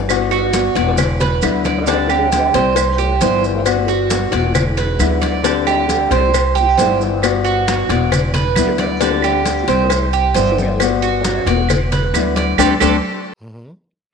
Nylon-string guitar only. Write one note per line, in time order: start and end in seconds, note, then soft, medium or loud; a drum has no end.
0.09 0.51 G3 medium
0.09 0.53 B3 medium
0.09 0.53 F#4 medium
0.53 0.75 G3 medium
0.53 0.75 B3 medium
0.53 0.74 F#4 medium
0.75 0.97 B3 medium
0.75 0.97 F#4 medium
0.98 muted nylon-string guitar stroke medium
1.42 1.85 D3 medium
1.42 1.86 G3 medium
1.42 1.87 B3 medium
1.42 1.87 E4 medium
1.86 2.30 D3 medium
1.86 2.31 G3 medium
1.86 2.31 C4 medium
1.86 2.32 G4 medium
2.32 2.53 D3 medium
2.32 2.54 G3 medium
2.32 2.53 C4 medium
2.32 2.53 G4 medium
2.54 2.75 G3 medium
2.54 2.76 C4 medium
2.54 2.76 G4 medium
2.76 muted nylon-string guitar stroke medium
3.21 3.65 E3 medium
3.21 3.64 G3 medium
3.21 3.65 B3 medium
3.21 3.66 E4 medium
3.65 4.09 G3 medium
3.65 4.10 B3 medium
3.65 4.10 F#4 medium
4.10 4.32 G3 medium
4.10 4.32 B3 medium
4.10 4.30 F#4 medium
4.31 4.53 B3 medium
4.31 4.54 F#4 medium
4.54 muted nylon-string guitar stroke medium
4.99 5.42 D3 medium
4.99 5.43 G3 medium
4.99 5.44 B3 medium
4.99 5.44 E4 medium
5.43 5.87 D3 medium
5.43 5.88 G3 medium
5.43 5.88 C4 medium
5.43 5.89 G4 medium
5.88 6.10 D3 soft
5.88 6.10 G3 medium
5.88 6.11 C4 medium
5.88 6.10 G4 medium
6.11 6.33 G3 medium
6.11 6.33 C4 medium
6.11 6.33 G4 medium
6.34 muted nylon-string guitar stroke medium
6.79 7.22 E3 soft
6.79 7.21 G3 medium
6.79 7.22 B3 medium
6.79 7.23 E4 medium
7.22 7.66 G3 medium
7.22 7.67 B3 medium
7.22 7.67 F#4 medium
7.67 7.89 G3 medium
7.67 7.89 B3 medium
7.67 7.88 F#4 medium
7.89 8.12 B3 medium
7.89 8.11 F#4 medium
8.12 muted nylon-string guitar stroke medium
8.56 8.99 D3 medium
8.56 9.00 G3 medium
8.56 9.01 B3 medium
8.56 9.01 E4 medium
9.00 9.44 D3 medium
9.00 9.44 G3 medium
9.00 9.45 C4 medium
9.00 9.46 G4 medium
9.45 9.67 D3 soft
9.45 9.67 G3 medium
9.45 9.67 C4 medium
9.45 9.66 G4 medium
9.68 9.90 G3 medium
9.68 9.90 C4 medium
9.68 9.89 G4 medium
9.90 muted nylon-string guitar stroke medium
10.35 10.79 E3 medium
10.35 10.79 G3 medium
10.35 10.80 B3 medium
10.35 10.80 E4 medium
10.80 11.24 G3 medium
10.80 11.24 B3 medium
10.80 11.25 F#4 medium
11.25 11.46 G3 medium
11.25 11.47 B3 medium
11.25 11.46 F#4 medium
11.47 11.69 B3 medium
11.47 11.69 F#4 medium
11.70 muted nylon-string guitar stroke medium
12.14 12.58 D3 medium
12.14 12.58 G3 medium
12.14 12.59 B3 medium
12.14 12.59 E4 medium
12.59 12.73 A3 loud
12.59 12.73 C4 loud
12.59 12.73 D4 loud
12.81 12.96 A3 medium
12.81 12.96 C4 loud
12.81 12.96 D4 medium